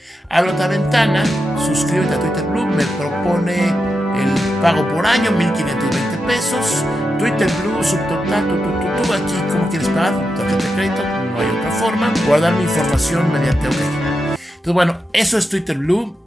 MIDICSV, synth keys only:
0, 0, Header, 1, 2, 480
1, 0, Start_track
1, 0, Key_signature, 2, "major"
1, 0, Tempo, 389610
1, 574, Time_signature, 4, 2, 24, 8
1, 17689, End_track
2, 0, Start_track
2, 0, Title_t, "Synth keys"
2, 0, Program_c, 0, 88
2, 548, Note_on_c, 0, 57, 84
2, 573, Note_on_c, 0, 62, 75
2, 585, Note_on_c, 0, 66, 78
2, 598, Note_on_c, 0, 73, 93
2, 797, Control_c, 0, 64, 127
2, 1376, Note_off_c, 0, 57, 0
2, 1388, Note_off_c, 0, 62, 0
2, 1393, Note_on_c, 0, 57, 81
2, 1394, Note_off_c, 0, 66, 0
2, 1400, Note_off_c, 0, 73, 0
2, 1418, Note_on_c, 0, 62, 73
2, 1429, Note_on_c, 0, 66, 72
2, 1443, Note_on_c, 0, 73, 87
2, 2454, Note_off_c, 0, 57, 0
2, 2466, Note_off_c, 0, 62, 0
2, 2468, Note_on_c, 0, 55, 82
2, 2472, Note_off_c, 0, 66, 0
2, 2478, Note_off_c, 0, 73, 0
2, 2481, Note_on_c, 0, 59, 76
2, 2493, Note_on_c, 0, 62, 76
2, 2505, Note_on_c, 0, 66, 74
2, 2507, Control_c, 0, 64, 0
2, 2518, Note_on_c, 0, 71, 93
2, 2723, Control_c, 0, 64, 127
2, 3295, Note_off_c, 0, 55, 0
2, 3302, Note_off_c, 0, 59, 0
2, 3308, Note_off_c, 0, 62, 0
2, 3314, Note_off_c, 0, 66, 0
2, 3314, Note_on_c, 0, 55, 72
2, 3320, Note_off_c, 0, 71, 0
2, 3327, Note_on_c, 0, 59, 65
2, 3339, Note_on_c, 0, 62, 67
2, 3352, Note_on_c, 0, 66, 67
2, 3364, Note_on_c, 0, 71, 76
2, 4148, Note_off_c, 0, 55, 0
2, 4154, Note_off_c, 0, 59, 0
2, 4160, Note_off_c, 0, 62, 0
2, 4167, Note_off_c, 0, 66, 0
2, 4172, Note_off_c, 0, 71, 0
2, 4189, Control_c, 0, 64, 0
2, 4389, Note_on_c, 0, 55, 86
2, 4391, Control_c, 0, 64, 127
2, 4401, Note_on_c, 0, 59, 76
2, 4414, Note_on_c, 0, 60, 79
2, 4426, Note_on_c, 0, 64, 78
2, 4438, Note_on_c, 0, 71, 96
2, 5216, Note_off_c, 0, 55, 0
2, 5222, Note_off_c, 0, 59, 0
2, 5229, Note_off_c, 0, 60, 0
2, 5232, Note_on_c, 0, 55, 78
2, 5235, Note_off_c, 0, 64, 0
2, 5240, Note_off_c, 0, 71, 0
2, 5245, Note_on_c, 0, 59, 73
2, 5257, Note_on_c, 0, 60, 73
2, 5270, Note_on_c, 0, 64, 74
2, 5281, Note_on_c, 0, 71, 91
2, 6067, Note_off_c, 0, 55, 0
2, 6073, Note_off_c, 0, 59, 0
2, 6079, Note_off_c, 0, 60, 0
2, 6085, Note_off_c, 0, 64, 0
2, 6091, Note_off_c, 0, 71, 0
2, 6112, Control_c, 0, 64, 0
2, 6308, Note_on_c, 0, 55, 81
2, 6321, Note_on_c, 0, 57, 77
2, 6332, Note_on_c, 0, 61, 76
2, 6336, Control_c, 0, 64, 127
2, 6345, Note_on_c, 0, 64, 75
2, 6358, Note_on_c, 0, 69, 91
2, 7136, Note_off_c, 0, 55, 0
2, 7142, Note_off_c, 0, 57, 0
2, 7148, Note_off_c, 0, 61, 0
2, 7153, Note_on_c, 0, 55, 71
2, 7154, Note_off_c, 0, 64, 0
2, 7160, Note_off_c, 0, 69, 0
2, 7165, Note_on_c, 0, 57, 64
2, 7177, Note_on_c, 0, 61, 66
2, 7189, Note_on_c, 0, 64, 63
2, 7202, Note_on_c, 0, 69, 80
2, 8213, Note_off_c, 0, 55, 0
2, 8213, Note_off_c, 0, 57, 0
2, 8225, Note_off_c, 0, 61, 0
2, 8228, Note_on_c, 0, 57, 85
2, 8231, Note_off_c, 0, 64, 0
2, 8238, Note_off_c, 0, 69, 0
2, 8252, Note_on_c, 0, 62, 80
2, 8265, Note_on_c, 0, 66, 77
2, 8269, Control_c, 0, 64, 0
2, 8277, Note_on_c, 0, 73, 93
2, 8498, Control_c, 0, 64, 127
2, 9055, Note_off_c, 0, 57, 0
2, 9068, Note_off_c, 0, 62, 0
2, 9071, Note_on_c, 0, 57, 81
2, 9074, Note_off_c, 0, 66, 0
2, 9080, Note_off_c, 0, 73, 0
2, 9096, Note_on_c, 0, 62, 72
2, 9108, Note_on_c, 0, 66, 75
2, 9120, Note_on_c, 0, 73, 89
2, 10132, Note_off_c, 0, 57, 0
2, 10145, Note_off_c, 0, 62, 0
2, 10148, Note_on_c, 0, 55, 83
2, 10151, Note_off_c, 0, 66, 0
2, 10157, Note_off_c, 0, 73, 0
2, 10160, Note_on_c, 0, 59, 77
2, 10173, Note_on_c, 0, 62, 75
2, 10185, Note_on_c, 0, 66, 80
2, 10189, Control_c, 0, 64, 0
2, 10197, Note_on_c, 0, 71, 93
2, 10417, Control_c, 0, 64, 127
2, 10975, Note_off_c, 0, 55, 0
2, 10982, Note_off_c, 0, 59, 0
2, 10988, Note_off_c, 0, 62, 0
2, 10992, Note_on_c, 0, 55, 70
2, 10994, Note_off_c, 0, 66, 0
2, 11000, Note_off_c, 0, 71, 0
2, 11005, Note_on_c, 0, 59, 66
2, 11018, Note_on_c, 0, 62, 66
2, 11029, Note_on_c, 0, 66, 67
2, 11042, Note_on_c, 0, 71, 79
2, 11827, Note_off_c, 0, 55, 0
2, 11833, Note_off_c, 0, 59, 0
2, 11840, Note_off_c, 0, 62, 0
2, 11845, Note_off_c, 0, 66, 0
2, 11851, Note_off_c, 0, 71, 0
2, 11871, Control_c, 0, 64, 0
2, 12068, Note_on_c, 0, 55, 88
2, 12081, Note_on_c, 0, 59, 79
2, 12092, Note_on_c, 0, 60, 78
2, 12105, Note_on_c, 0, 64, 78
2, 12117, Note_on_c, 0, 71, 96
2, 12123, Control_c, 0, 64, 127
2, 12895, Note_off_c, 0, 55, 0
2, 12902, Note_off_c, 0, 59, 0
2, 12908, Note_off_c, 0, 60, 0
2, 12912, Note_on_c, 0, 55, 81
2, 12914, Note_off_c, 0, 64, 0
2, 12920, Note_off_c, 0, 71, 0
2, 12925, Note_on_c, 0, 59, 74
2, 12937, Note_on_c, 0, 60, 76
2, 12949, Note_on_c, 0, 64, 73
2, 12962, Note_on_c, 0, 71, 89
2, 13747, Note_off_c, 0, 55, 0
2, 13753, Note_off_c, 0, 59, 0
2, 13759, Note_off_c, 0, 60, 0
2, 13765, Note_off_c, 0, 64, 0
2, 13772, Note_off_c, 0, 71, 0
2, 13787, Control_c, 0, 64, 0
2, 13988, Note_on_c, 0, 55, 85
2, 14000, Note_on_c, 0, 57, 78
2, 14012, Note_on_c, 0, 61, 77
2, 14025, Note_on_c, 0, 64, 79
2, 14037, Note_on_c, 0, 69, 96
2, 14038, Control_c, 0, 64, 127
2, 14816, Note_off_c, 0, 55, 0
2, 14821, Note_off_c, 0, 57, 0
2, 14828, Note_off_c, 0, 61, 0
2, 14834, Note_off_c, 0, 64, 0
2, 14834, Note_on_c, 0, 55, 71
2, 14840, Note_off_c, 0, 69, 0
2, 14845, Note_on_c, 0, 57, 66
2, 14858, Note_on_c, 0, 61, 67
2, 14871, Note_on_c, 0, 64, 67
2, 14882, Note_on_c, 0, 69, 76
2, 15893, Note_off_c, 0, 57, 0
2, 15894, Note_off_c, 0, 55, 0
2, 15906, Note_off_c, 0, 61, 0
2, 15908, Note_on_c, 0, 57, 84
2, 15912, Note_off_c, 0, 64, 0
2, 15918, Note_off_c, 0, 69, 0
2, 15932, Note_on_c, 0, 62, 78
2, 15945, Note_on_c, 0, 66, 79
2, 15950, Control_c, 0, 64, 0
2, 15958, Note_on_c, 0, 73, 93
2, 16151, Control_c, 0, 64, 127
2, 16735, Note_off_c, 0, 57, 0
2, 16748, Note_off_c, 0, 62, 0
2, 16753, Note_on_c, 0, 57, 80
2, 16754, Note_off_c, 0, 66, 0
2, 16760, Note_off_c, 0, 73, 0
2, 16778, Note_on_c, 0, 62, 74
2, 16790, Note_on_c, 0, 66, 74
2, 16803, Note_on_c, 0, 73, 87
2, 17689, Note_off_c, 0, 57, 0
2, 17689, Note_off_c, 0, 62, 0
2, 17689, Note_off_c, 0, 66, 0
2, 17689, Note_off_c, 0, 73, 0
2, 17689, End_track
0, 0, End_of_file